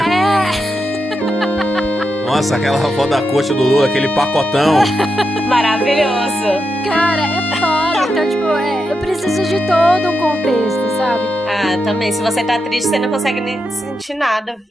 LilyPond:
<<
  \new Staff \with { instrumentName = "Violin" } { \time 6/8 \key aes \major \tempo 4. = 52 ees''4. c''4. | bes'4 des''8 ees''4. | aes''2. | f''4. aes'4. |
ees''4. c''4. | bes'4. r4. | }
  \new Staff \with { instrumentName = "Cello" } { \time 6/8 \key aes \major ees'8 bes8 c'8 f'8 ees'8 g'8 | f'4. ees'4. | c'4. f'8 ees'8 des'8 | c'4. f'8 ees'8 f'8 |
c'4. ees'4. | ees'4. ees'8 f'8 g'8 | }
  \new Staff \with { instrumentName = "Felt piano" } { \time 6/8 \key aes \major aes,4. <aes ees'>4. | aes,4. <ees' aes'>4. | aes,4. <aes' c''>4. | aes,4. <c' aes'>4. |
aes,4. <c' aes'>4. | aes,4. <aes ees' aes'>4. | }
>>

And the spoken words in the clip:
É, Nossa, aquela foto da coxa do Lula, aquele pacotão. Maravilhoso. cara, é foda. Então, tipo, é, eu preciso de todo um contexto, sabe? Ah, também. Se você tá triste, você não consegue nem sentir nada.